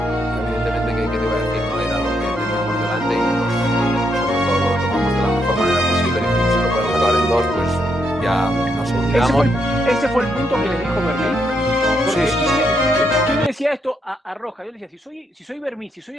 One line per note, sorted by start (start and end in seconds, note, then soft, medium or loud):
0.00 1.68 A#1 medium
0.00 1.68 A#2 medium
0.00 0.42 D#3 medium
0.00 0.39 A#3 medium
0.00 0.43 D#4 medium
0.00 1.72 D#4 medium
0.00 0.43 F#4 medium
0.00 0.12 G#4 medium
0.00 0.44 A#4 medium
0.00 1.08 F5 medium
0.09 0.42 F#4 medium
0.09 0.44 F#4 medium
0.09 0.42 F#5 medium
0.42 1.06 D#3 medium
0.42 1.70 A3 medium
0.42 1.70 F4 medium
0.42 0.90 F4 medium
0.42 0.91 F4 medium
0.42 1.06 A4 medium
0.42 0.91 F5 medium
0.42 0.92 F5 medium
0.90 1.09 A4 medium
0.90 1.08 A4 medium
0.90 1.07 A5 medium
0.90 1.08 A5 medium
1.07 1.75 D#3 medium
1.07 1.72 A4 medium
1.07 1.71 A4 medium
1.07 1.57 C5 medium
1.07 1.56 C5 medium
1.07 2.35 D#5 medium
1.07 1.55 C6 medium
1.56 1.74 C#5 medium
1.56 1.72 C#5 medium
1.56 1.73 C#6 medium
1.56 1.73 C#6 loud
1.72 2.36 A#1 medium
1.72 2.35 A#2 medium
1.72 4.24 F3 medium
1.72 2.36 F3 medium
1.72 2.36 C#4 medium
1.72 2.38 F4 medium
1.72 2.36 A#4 medium
1.72 2.04 D#5 medium
1.72 2.06 D#6 medium
1.72 2.05 D#6 loud
2.04 2.22 C5 medium
2.04 2.21 C5 medium
2.04 2.20 C6 medium
2.04 2.11 C6 loud
2.20 2.27 C#5 medium
2.20 2.36 C#5 medium
2.20 2.38 C#6 medium
2.20 2.37 C#6 loud
2.36 2.99 A1 medium
2.36 2.99 A2 medium
2.36 2.99 F3 medium
2.36 3.00 D#4 medium
2.36 3.01 D#4 medium
2.36 2.68 C5 medium
2.36 3.64 C5 medium
2.36 2.67 C5 medium
2.36 4.24 F5 medium
2.36 2.68 C6 medium
2.36 2.67 C6 loud
2.68 3.00 C5 medium
2.68 2.99 C6 medium
2.68 3.00 C6 loud
3.00 4.28 A#1 medium
3.00 4.28 A#2 medium
3.00 3.63 F3 medium
3.00 3.63 C#4 medium
3.00 4.90 C#4 medium
3.00 3.50 A#4 loud
3.00 3.47 A#4 medium
3.00 3.49 A#5 medium
3.00 3.48 A#5 loud
3.47 3.64 C#5 medium
3.47 3.66 C#5 medium
3.47 3.63 C#6 medium
3.47 3.65 C#6 loud
3.64 4.27 F3 medium
3.64 4.27 C#4 medium
3.64 3.82 A#4 medium
3.64 3.80 A#4 loud
3.64 4.28 C#5 medium
3.64 3.70 A#5 medium
3.64 3.80 A#5 loud
3.80 3.96 G#4 medium
3.80 3.95 G#4 medium
3.80 3.97 G#5 medium
3.80 3.96 G#5 loud
3.96 4.03 A#4 loud
3.96 4.12 A#4 medium
3.96 4.12 A#5 medium
4.12 4.19 C5 medium
4.12 4.28 C5 medium
4.12 4.31 C6 medium
4.12 4.28 C6 loud
4.28 4.86 F#1 medium
4.28 4.86 F#2 loud
4.28 4.36 A#3 medium
4.28 5.57 A#3 medium
4.28 4.43 A#3 medium
4.28 4.43 C#4 medium
4.28 4.36 F#4 medium
4.28 5.28 A#4 medium
4.28 4.78 C#5 loud
4.28 4.77 C#6 loud
4.28 4.56 C#6 loud
4.60 4.69 A#3 medium
4.60 4.76 A#3 medium
4.60 4.76 C#4 medium
4.60 4.68 F#4 medium
4.77 4.95 A#4 medium
4.77 4.85 A#4 medium
4.77 4.93 A#5 medium
4.77 4.94 A#5 loud
4.92 5.50 C2 medium
4.92 5.00 A#3 medium
4.92 5.08 A#3 medium
4.92 5.00 D#4 medium
4.92 5.55 D#4 medium
4.92 5.08 D#4 medium
4.92 5.27 G#4 medium
4.92 5.26 G#4 loud
4.92 5.25 G#5 loud
4.92 5.25 G#5 medium
5.24 5.32 A#3 medium
5.24 5.40 A#3 medium
5.24 5.32 D#4 medium
5.24 5.40 D#4 medium
5.24 5.41 F#4 medium
5.24 5.42 F#4 medium
5.24 5.41 F#5 loud
5.24 5.41 F#5 medium
5.41 5.57 C5 medium
5.41 5.58 C5 medium
5.41 5.60 C6 medium
5.41 5.58 C6 loud
5.56 6.15 F1 medium
5.56 6.14 F2 loud
5.56 5.65 A3 medium
5.56 6.20 A3 medium
5.56 5.72 A3 medium
5.56 6.69 F4 medium
5.56 5.65 F4 medium
5.56 5.72 F4 medium
5.56 6.18 C5 medium
5.56 6.07 D#5 loud
5.56 6.05 D#5 loud
5.56 6.05 D#6 loud
5.56 6.06 D#6 loud
5.89 5.97 A3 medium
5.89 6.04 A3 medium
5.89 5.97 F4 medium
5.89 6.04 F4 medium
6.06 6.21 C5 medium
6.06 6.21 C6 loud
6.06 6.13 C6 medium
6.20 6.79 A#1 loud
6.20 6.79 A#2 medium
6.20 6.29 A#3 medium
6.20 7.52 A#3 medium
6.20 6.37 A#3 medium
6.20 6.29 F4 medium
6.20 6.37 F4 medium
6.20 6.72 C5 loud
6.20 6.70 C5 loud
6.20 8.22 D#5 loud
6.20 6.69 C6 loud
6.54 6.62 A#3 medium
6.54 6.70 A#3 medium
6.54 6.62 F4 medium
6.54 6.69 F4 medium
6.70 6.86 C#5 medium
6.70 6.87 C#5 medium
6.70 6.76 C#6 medium
6.70 6.87 C#6 loud
6.85 7.45 D#2 medium
6.85 6.94 A#3 medium
6.85 7.49 A#3 medium
6.85 7.51 F#4 medium
6.85 6.94 F#4 medium
6.85 7.21 F#4 medium
6.85 7.22 D#5 loud
6.85 7.36 D#5 loud
6.85 7.36 D#6 loud
7.19 7.27 A#3 medium
7.19 7.54 F4 medium
7.19 7.27 F#4 medium
7.34 7.43 C5 medium
7.34 7.54 C5 medium
7.34 7.54 C6 medium
7.34 7.53 C6 medium
7.52 8.13 F1 medium
7.52 8.12 F2 medium
7.52 8.22 A3 medium
7.52 8.20 A3 medium
7.52 7.61 A3 medium
7.52 8.20 D#4 medium
7.52 7.61 F4 medium
7.52 8.05 A#4 medium
7.52 8.03 A#4 medium
7.52 8.03 A#5 medium
7.86 7.94 A3 medium
7.86 7.95 F4 medium
8.03 8.10 A4 medium
8.03 8.20 A4 medium
8.03 8.21 A5 medium
8.03 8.20 A5 medium
8.19 8.80 A#1 medium
8.19 8.28 A#2 soft
8.19 8.80 A#2 medium
8.19 8.28 A#3 medium
8.19 9.21 A#3 medium
8.19 9.22 A#3 medium
8.19 9.20 C#4 medium
8.19 8.28 F4 medium
8.19 8.86 C#5 medium
8.19 8.87 C#6 medium
8.19 8.86 C#6 loud
8.29 8.36 A#2 soft
8.37 8.42 A#2 soft
8.43 8.50 A#2 soft
8.51 8.57 A#2 soft
8.51 8.62 A#3 medium
8.51 8.61 F4 medium
8.59 8.65 A#2 soft
8.66 8.73 A#2 soft
8.74 8.80 A#2 medium
8.81 8.88 A#2 medium
8.87 9.47 A#1 medium
8.87 9.46 A#2 medium
8.87 8.96 A#2 medium
8.87 8.95 A#3 medium
8.87 9.34 A#3 medium
8.87 8.95 F4 medium
8.87 9.39 A#4 medium
8.87 9.34 A#4 medium
8.87 9.34 A#5 loud
8.97 9.03 A#2 medium
9.04 9.11 A#2 medium
9.12 9.19 A#2 medium
9.20 9.27 A#2 medium
9.20 9.29 A#3 medium
9.20 9.29 F4 medium
9.28 9.35 A#2 medium
9.36 9.42 A#2 loud
9.36 9.54 C4 medium
9.36 9.54 C5 medium
9.36 9.56 C5 medium
9.36 9.54 C6 medium
9.43 9.50 A#2 medium
9.53 9.61 A#1 medium
9.53 10.16 A#3 medium
9.53 10.03 C#4 medium
9.53 10.16 A#4 medium
9.53 10.05 C#5 loud
9.53 10.03 C#5 medium
9.53 10.02 C#6 loud
9.53 10.22 F6 medium
9.71 9.78 A#1 medium
9.87 9.94 A#1 medium
9.87 9.98 A#3 medium
9.87 9.99 F4 medium
9.87 9.99 A#4 medium
10.04 10.11 A#1 medium
10.04 10.20 A#3 medium
10.04 10.22 A#4 medium
10.04 10.10 A#4 medium
10.04 10.10 A#5 medium
10.19 10.27 A#1 loud
10.19 10.36 G#3 medium
10.19 10.86 C#4 medium
10.19 10.36 G#4 medium
10.19 10.35 G#4 medium
10.19 10.86 A#4 medium
10.19 10.81 C#5 medium
10.19 10.26 G#5 loud
10.19 10.84 D#6 medium
10.35 10.43 A#1 medium
10.35 10.43 F3 medium
10.35 10.43 F4 medium
10.35 10.52 F4 medium
10.35 10.43 F5 medium
10.52 10.59 A#1 medium
10.52 10.84 F#3 medium
10.52 10.64 A#3 medium
10.52 10.64 D#4 medium
10.52 10.83 F#4 medium
10.52 10.85 F#4 medium
10.52 10.64 A#4 medium
10.52 10.84 F#5 medium
10.69 10.75 A#1 medium
10.84 10.92 A#1 medium
10.84 11.78 A#2 loud
10.84 11.32 F3 medium
10.84 12.14 C4 medium
10.84 11.34 F4 medium
10.84 12.14 C5 medium
10.84 11.32 F5 loud
10.84 12.12 D#6 medium
11.02 11.08 A#1 medium
11.17 11.24 A#1 medium
11.17 11.29 A3 medium
11.17 11.29 D#4 medium
11.17 11.28 C5 medium
11.33 11.40 A#1 medium
11.33 11.50 A3 medium
11.33 11.51 A4 medium
11.33 11.49 A4 medium
11.33 11.50 A5 loud
11.49 11.57 A#1 loud
11.49 11.97 C4 medium
11.49 11.98 C5 loud
11.49 11.99 C5 loud
11.49 11.98 C6 loud
11.66 11.73 A#1 medium
11.82 11.89 A#1 medium
11.82 11.94 A3 medium
11.82 11.93 D#4 medium
11.82 11.93 C5 medium
11.99 12.05 A#1 medium
11.99 12.15 C#4 loud
11.99 12.14 C#5 medium
11.99 12.16 C#5 medium
11.99 12.15 C#6 loud
12.14 12.21 A#1 medium
12.14 12.80 A#3 medium
12.14 12.62 D#4 loud
12.14 12.64 D#5 loud
12.14 13.44 D#5 medium
12.14 13.40 D#5 loud
12.14 12.63 D#5 loud
12.14 12.62 D#6 loud
12.14 13.40 F6 medium
12.31 12.37 A#1 medium
12.46 12.53 A#1 medium
12.46 12.57 F3 medium
12.46 12.58 C#4 medium
12.46 12.57 C#5 loud
12.63 12.69 A#1 medium
12.63 12.78 C#4 loud
12.63 12.78 C#5 medium
12.63 12.78 C#5 loud
12.63 12.78 C#6 loud
12.78 12.85 A1 loud
12.78 12.94 C4 loud
12.78 13.42 D#4 medium
12.78 12.85 C5 loud
12.78 12.97 C5 loud
12.78 12.84 C6 loud
12.94 13.01 A1 medium
12.94 13.01 C#4 loud
12.94 13.00 C#5 loud
12.94 13.10 C#5 loud
12.94 13.01 C#6 loud
13.10 13.17 A1 medium
13.10 13.22 F3 medium
13.10 13.17 C4 medium
13.10 13.22 D#4 medium
13.10 13.17 C5 loud
13.10 13.22 C5 medium
13.10 13.26 C6 loud
13.26 13.33 A1 medium
13.26 13.42 A3 loud
13.26 13.32 A4 medium
13.26 13.45 A4 loud
13.26 13.34 A5 loud
13.42 13.46 A#1 loud
13.42 13.46 A#2 loud
13.42 13.46 A#3 loud
13.42 13.46 C#4 loud
13.42 13.46 A#4 loud
13.42 13.46 C#5 medium
13.42 13.46 A#5 loud
13.42 13.46 F6 medium